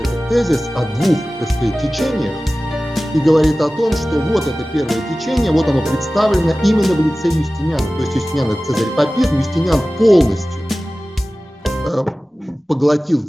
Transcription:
0.00 1.46 A#2 medium
0.00 1.88 G3 medium
0.00 5.81 A#3 medium
0.00 1.04 A#4 medium
0.04 1.46 A#1 medium
0.04 3.88 D3 medium
0.04 0.99 A#3 medium
0.04 1.89 D4 medium
0.04 3.88 G4 medium
0.04 0.11 A4 medium
0.04 1.98 G5 medium
0.04 kick loud
0.04 closed hi-hat medium
0.11 1.92 A#4 medium
0.53 closed hi-hat medium
1.00 1.71 F4 medium
1.00 1.76 F5 medium
1.00 snare loud
1.00 closed hi-hat medium
1.50 2.43 A#1 medium
1.50 kick medium
1.50 closed hi-hat medium
1.73 1.97 D#4 medium
1.73 1.96 D#5 medium
1.97 3.82 G3 medium
1.97 3.82 D4 medium
1.97 2.67 D4 medium
1.97 3.83 A#4 medium
1.97 2.69 D5 medium
1.97 3.92 A#5 medium
1.97 closed hi-hat medium
2.47 3.88 A#1 medium
2.47 kick medium
2.47 closed hi-hat medium
2.71 3.40 D4 medium
2.71 3.40 D5 loud
2.96 snare loud
2.96 closed hi-hat medium
3.44 kick medium
3.44 closed hi-hat medium
3.91 5.33 D#2 loud
3.91 5.33 A#2 medium
3.91 7.75 D#3 medium
3.91 5.75 G3 medium
3.91 4.86 A#3 medium
3.91 5.76 D#4 medium
3.91 7.75 G4 medium
3.91 4.92 A#4 medium
3.91 5.76 A#4 medium
3.91 4.88 G5 loud
3.91 kick loud
3.91 closed hi-hat medium
4.41 closed hi-hat medium
4.88 5.58 F4 medium
4.88 5.64 F5 loud
4.88 7.79 A#5 medium
4.88 snare loud
4.88 closed hi-hat medium
5.37 6.30 D#2 medium
5.37 kick medium
5.37 closed hi-hat medium
5.62 5.84 D4 medium
5.62 5.84 D5 medium
5.84 7.69 G3 medium
5.84 11.62 G3 medium
5.84 6.55 C4 medium
5.84 7.69 D#4 medium
5.84 7.70 A#4 medium
5.84 6.55 C5 medium
5.84 closed hi-hat medium
6.34 7.27 D#2 loud
6.34 kick medium
6.34 closed hi-hat medium
6.59 7.27 A#3 medium
6.59 7.27 A#4 medium
6.82 snare loud
6.82 closed hi-hat medium
7.30 7.76 D#2 medium
7.30 closed hi-hat medium
7.77 9.20 F2 loud
7.77 9.20 C3 medium
7.77 11.63 F3 medium
7.77 9.63 G3 medium
7.77 8.72 A3 medium
7.77 9.63 F4 medium
7.77 11.63 G4 medium
7.77 8.71 A4 medium
7.77 9.63 A4 medium
7.77 11.13 C6 loud
7.77 kick loud
7.77 closed hi-hat medium
8.27 closed hi-hat medium
8.74 9.22 C4 medium
8.74 9.25 C5 medium
8.74 snare loud
8.74 closed hi-hat medium
9.21 10.17 F2 medium
9.21 9.73 D5 medium
9.21 kick medium
9.21 closed hi-hat medium
9.25 9.70 D4 medium
9.70 11.56 G3 medium
9.70 10.66 C4 medium
9.70 11.56 F4 medium
9.70 10.64 C5 medium
9.70 11.57 C5 medium
9.70 kick medium
9.70 closed hi-hat medium
10.21 11.62 F2 medium
10.21 kick medium
10.21 closed hi-hat medium
10.70 snare loud
10.70 closed hi-hat medium
11.17 kick medium
11.17 closed hi-hat medium
11.65 11.90 C2 medium
11.65 11.90 G2 medium
11.65 11.90 C3 medium
11.65 11.90 G3 medium
11.65 11.90 C4 medium
11.65 11.90 D#4 medium
11.65 11.90 G4 medium
11.65 11.90 C5 medium
11.65 11.90 C6 medium
11.65 kick loud
11.65 closed hi-hat medium

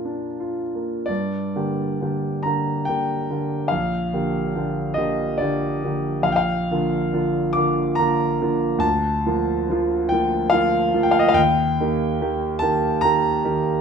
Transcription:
0.00 1.04 A#2 soft
0.00 0.75 A#3 soft
0.00 0.05 D4 soft
0.00 0.40 F4 soft
0.00 0.57 A#4 medium
0.05 0.63 D4 soft
0.40 0.96 F4 soft
0.75 1.08 A#3 soft
1.06 1.54 G2 soft
1.06 2.43 D5 medium
1.56 1.97 D3 soft
1.56 1.97 A#3 soft
1.56 1.98 G4 soft
2.01 2.41 D3 soft
2.01 2.41 A#3 soft
2.01 2.42 G4 soft
2.43 2.83 D3 soft
2.43 2.84 A#3 soft
2.43 2.84 G4 soft
2.43 2.86 A#5 medium
2.85 3.25 D3 soft
2.85 3.25 A#3 soft
2.85 3.69 G5 medium
2.89 3.26 G4 soft
3.30 3.67 D3 soft
3.30 3.67 A#3 soft
3.30 3.67 G4 soft
3.68 4.11 A#1 soft
3.68 4.95 F5 medium
4.13 4.51 D3 soft
4.13 4.51 A#3 soft
4.13 4.51 G4 soft
4.55 4.93 D3 soft
4.55 4.93 A#3 soft
4.55 4.94 G4 soft
4.94 5.36 D3 soft
4.94 5.36 A#3 soft
4.94 5.36 G4 soft
4.94 5.38 D#5 medium
5.38 5.79 D3 soft
5.38 5.79 A#3 soft
5.38 6.25 D5 medium
5.42 5.80 G4 soft
5.84 6.23 D3 soft
5.84 6.23 A#3 soft
5.84 6.23 G4 soft
6.22 6.68 A#1 soft
6.22 6.31 F5 medium
6.32 7.55 F5 medium
6.32 6.39 G5 medium
6.71 7.11 D3 soft
6.71 7.11 A#3 soft
6.71 7.11 F4 soft
7.13 7.52 D3 soft
7.13 7.52 A#3 soft
7.13 7.52 F4 soft
7.53 7.95 D3 soft
7.53 7.97 D6 medium
7.57 7.95 A#3 soft
7.57 7.95 F4 soft
7.95 8.37 D3 soft
7.95 8.37 A#3 soft
7.95 8.82 A#5 medium
7.99 8.38 F4 soft
8.41 8.80 D3 soft
8.41 8.80 A#3 soft
8.41 8.80 F4 soft
8.78 9.23 D2 medium
8.78 10.10 A5 medium
9.26 9.66 F3 soft
9.26 9.66 A#3 soft
9.26 9.66 F4 soft
9.70 10.08 F3 soft
9.70 10.08 A#3 soft
9.70 10.09 F4 soft
10.09 10.49 F3 soft
10.09 10.49 A#3 soft
10.09 10.51 G5 medium
10.13 10.50 F4 soft
10.50 10.90 F3 soft
10.50 10.91 A#3 soft
10.50 11.02 F5 medium
10.54 10.91 F4 medium
10.94 11.33 F3 soft
10.94 11.33 A#3 soft
10.94 11.33 F4 soft
11.03 11.12 G5 medium
11.11 11.20 F5 medium
11.19 11.28 D#5 medium
11.29 11.37 F5 medium
11.34 11.76 D#2 medium
11.34 12.61 G5 loud
11.80 12.17 D#3 soft
11.80 12.18 A#3 soft
11.80 12.18 G4 soft
12.21 12.59 D#3 soft
12.21 12.59 A#3 soft
12.21 12.59 G4 soft
12.59 13.00 D#3 soft
12.59 13.00 A#3 soft
12.59 13.00 G4 soft
12.59 13.02 A5 medium
13.01 13.41 D#3 soft
13.01 13.41 A#3 medium
13.01 13.41 G4 medium
13.01 13.80 A#5 loud
13.44 13.80 D#3 soft
13.44 13.80 A#3 soft
13.44 13.80 G4 medium

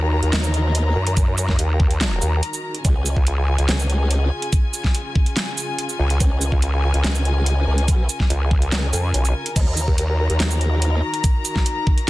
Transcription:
0.00 0.21 D#2 loud
0.00 2.81 D#3 medium
0.00 2.81 D#4 medium
0.00 2.81 F#4 medium
0.00 2.81 A#4 medium
0.00 2.81 A#5 medium
0.23 0.31 D#2 loud
0.23 closed hi-hat medium
0.33 0.94 D#2 loud
0.33 snare loud
0.33 closed hi-hat medium
0.44 shaker medium
0.54 closed hi-hat medium
0.75 closed hi-hat medium
0.96 1.57 F#2 loud
1.07 closed hi-hat medium
1.17 kick loud
1.17 closed hi-hat medium
1.17 shaker medium
1.38 closed hi-hat medium
1.38 shaker medium
1.49 kick medium
1.49 snare soft
1.59 2.20 D#2 loud
1.59 closed hi-hat medium
1.80 kick loud
1.91 closed hi-hat medium
2.01 snare loud
2.01 closed hi-hat medium
2.22 2.41 D#2 medium
2.22 closed hi-hat soft
2.22 shaker medium
2.43 closed hi-hat medium
2.54 shaker medium
2.75 closed hi-hat medium
2.85 3.15 C#2 medium
2.85 9.52 C#3 medium
2.85 9.52 C#4 medium
2.85 9.52 F4 medium
2.85 6.17 G#4 medium
2.85 9.52 G#5 medium
2.85 kick loud
2.85 closed hi-hat medium
2.85 shaker soft
3.06 closed hi-hat medium
3.06 shaker medium
3.16 3.57 C#2 loud
3.16 kick medium
3.27 closed hi-hat medium
3.58 3.67 C#2 loud
3.58 closed hi-hat soft
3.69 4.30 C#2 loud
3.69 snare loud
3.69 closed hi-hat medium
3.79 shaker medium
3.90 closed hi-hat medium
4.11 closed hi-hat medium
4.42 closed hi-hat medium
4.53 kick loud
4.53 closed hi-hat medium
4.53 shaker medium
4.74 closed hi-hat soft
4.74 shaker medium
4.84 kick medium
4.84 snare soft
4.95 closed hi-hat medium
5.15 kick loud
5.26 closed hi-hat soft
5.37 snare loud
5.37 closed hi-hat medium
5.58 closed hi-hat soft
5.58 shaker medium
5.79 closed hi-hat medium
5.89 shaker medium
5.99 6.19 C#2 loud
6.10 closed hi-hat medium
6.20 6.50 C#2 loud
6.20 12.09 A#4 medium
6.20 kick loud
6.20 closed hi-hat medium
6.20 shaker medium
6.41 closed hi-hat medium
6.41 shaker medium
6.52 6.92 C#2 loud
6.52 kick medium
6.62 closed hi-hat medium
6.94 7.03 C#2 loud
6.94 closed hi-hat medium
7.04 7.66 C#2 loud
7.04 snare loud
7.04 closed hi-hat medium
7.15 shaker medium
7.25 closed hi-hat soft
7.46 closed hi-hat medium
7.67 7.87 C#2 loud
7.78 closed hi-hat medium
7.88 8.08 B1 loud
7.88 kick loud
7.88 closed hi-hat medium
7.88 shaker medium
8.09 closed hi-hat medium
8.09 shaker medium
8.20 kick medium
8.20 snare soft
8.30 8.70 C#2 loud
8.30 closed hi-hat medium
8.51 kick loud
8.62 closed hi-hat medium
8.72 8.91 C#2 medium
8.72 snare loud
8.72 closed hi-hat medium
8.93 9.12 F2 loud
8.93 closed hi-hat medium
8.93 shaker medium
9.14 9.33 B1 loud
9.14 closed hi-hat medium
9.25 closed hi-hat soft
9.25 shaker medium
9.46 closed hi-hat medium
9.56 9.86 D#2 loud
9.56 12.09 D#3 medium
9.56 12.09 D#4 medium
9.56 12.09 F#4 medium
9.56 12.09 A#5 medium
9.56 kick loud
9.56 closed hi-hat medium
9.56 crash medium
9.56 shaker medium
9.77 closed hi-hat medium
9.77 shaker medium
9.88 10.28 D#2 loud
9.88 kick medium
9.98 closed hi-hat medium
10.30 10.38 D#2 loud
10.30 closed hi-hat medium
10.40 11.01 D#2 medium
10.40 snare loud
10.40 closed hi-hat medium
10.51 shaker medium
10.61 closed hi-hat medium
10.82 closed hi-hat medium
11.14 closed hi-hat medium
11.24 kick loud
11.24 closed hi-hat medium
11.24 shaker medium
11.45 closed hi-hat medium
11.45 shaker medium
11.56 kick medium
11.56 snare soft
11.66 closed hi-hat medium
11.87 kick loud
11.98 closed hi-hat medium

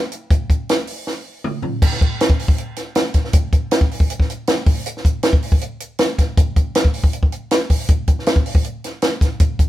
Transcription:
0.12 closed hi-hat medium
0.30 kick loud
0.30 closed hi-hat medium
0.50 kick medium
0.50 closed hi-hat medium
0.69 snare loud
0.69 closed hi-hat medium
0.87 open hi-hat medium
1.07 snare medium
1.44 mid tom medium
1.62 floor tom medium
1.82 kick loud
1.82 crash loud
1.92 snare soft
2.01 kick medium
2.01 closed hi-hat medium
2.20 snare loud
2.20 closed hi-hat loud
2.30 kick medium
2.39 open hi-hat medium
2.48 kick medium
2.58 closed hi-hat medium
2.76 snare soft
2.76 closed hi-hat medium
2.95 snare loud
2.95 closed hi-hat medium
3.14 kick medium
3.14 snare soft
3.14 closed hi-hat medium
3.24 snare soft
3.33 kick loud
3.33 closed hi-hat loud
3.53 kick medium
3.53 closed hi-hat medium
3.71 snare loud
3.71 closed hi-hat loud
3.81 kick medium
3.91 open hi-hat medium
4.00 kick medium
4.10 closed hi-hat medium
4.20 kick medium
4.20 snare soft
4.30 closed hi-hat medium
4.47 snare loud
4.47 closed hi-hat medium
4.66 kick loud
4.66 open hi-hat medium
4.86 closed hi-hat medium
4.97 snare soft
5.05 kick medium
5.05 closed hi-hat medium
5.23 snare loud
5.23 closed hi-hat medium
5.33 kick medium
5.42 open hi-hat medium
5.52 kick medium
5.61 closed hi-hat medium
5.80 closed hi-hat medium
5.99 snare loud
5.99 closed hi-hat medium
6.18 kick medium
6.18 snare soft
6.18 closed hi-hat medium
6.37 kick loud
6.37 closed hi-hat loud
6.56 kick medium
6.56 closed hi-hat medium
6.75 snare loud
6.75 closed hi-hat loud
6.85 kick medium
6.94 open hi-hat medium
7.04 kick medium
7.13 closed hi-hat medium
7.23 kick medium
7.32 closed hi-hat medium
7.51 snare loud
7.51 closed hi-hat medium
7.70 kick medium
7.70 open hi-hat medium
7.88 kick loud
7.88 closed hi-hat medium
8.07 kick medium
8.07 closed hi-hat medium
8.19 snare soft
8.26 snare loud
8.26 closed hi-hat medium
8.36 kick medium
8.46 open hi-hat medium
8.55 kick medium
8.64 closed hi-hat medium
8.84 snare soft
8.84 closed hi-hat medium
9.02 snare loud
9.02 closed hi-hat medium
9.21 kick medium
9.21 snare soft
9.21 closed hi-hat medium
9.40 kick loud
9.40 closed hi-hat medium
9.59 kick medium
9.59 closed hi-hat medium

